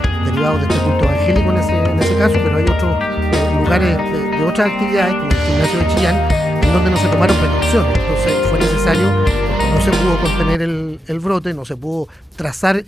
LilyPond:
<<
  \new Staff \with { instrumentName = "Soft synth lead" } { \time 4/4 \key ees \major \tempo 4 = 91 r4 c''8 d''8 ees''4 bes'4 | ees''2. r4 | d''8 ees''8 f''8 ees''8 d''2 | c''4 bes'2 r4 | }
  \new Staff \with { instrumentName = "Clean electric guitar" } { \time 4/4 \key ees \major aes'8 f'8 ees'8 d'8 ees'8 ees'8 c'8 d'8 | bes'8 g'8 ees'8 d8 ees'8 ees'8 c'8 d'8 | d'8 ees'8 ees'8 ees'8 d'8 ees'8 f'8 g'8 | d'8 f'8 f'8 f'8 d'8 ees'8 f'8 g'8 | }
  \new Staff \with { instrumentName = "Ambient pad" } { \time 4/4 \key ees \major <ees aes bes>1 | <g bes g'>1 | <ees bes g'>1 | <g f' bes'>1 | }
  \new Staff \with { instrumentName = "Overdriven electric guitar" } { \time 4/4 \key ees \major r1 | r1 | <ees g bes d' bes'>8 <bes bes'>4. <g bes d' bes'>4 <g bes d' bes'>4 | <g, d f bes d' bes'>2 <f bes d' bes'>4 <f bes d' bes'>4 | }
  \new Staff \with { instrumentName = "Analog synth bass" } { \clef bass \time 4/4 \key ees \major f,8 r16 f,16 f,8 f,8 f,8 f,8 f,8 f,8 | ees,8 r16 ees,16 ees,8 ees,8 r2 | ees,8 r16 ees,16 ees,8 ees8 ees,8 g,8 ees,8 ees,8 | g,,8 r16 g,,16 g,,8 g,8 g,,8 bes,,8 g,,8 g,,8 | }
  \new DrumStaff \with { instrumentName = "Drums" } \drummode { \time 4/4 <bd tomfh>4 sn8 <bd tomfh>8 <bd tomfh>8. tomfh16 sn8 tomfh8 | <bd tomfh>4 sn8 tomfh8 r4 r4 | <cymc bd tomfh>8 tamb16 tomfh16 <sn tamb>8 <bd tamb tomfh>8 <bd tamb tomfh>8 tamb16 tomfh16 <sn tamb>8 tamb8 | <bd tomfh>8 tamb16 tomfh16 <sn tamb>8 <tamb tomfh>8 <bd tamb tomfh>8 tamb16 tomfh16 <sn tamb>8 tamb8 | }
>>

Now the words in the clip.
derivados de este culto evangélico en ese, en ese caso, pero hay otros eh, lugares de, otras actividades, como el gimnasio de Chillán, en donde no se tomaron precauciones. Entonces fue necesario, porque no se pudo contener el, el brote, no se pudo trazar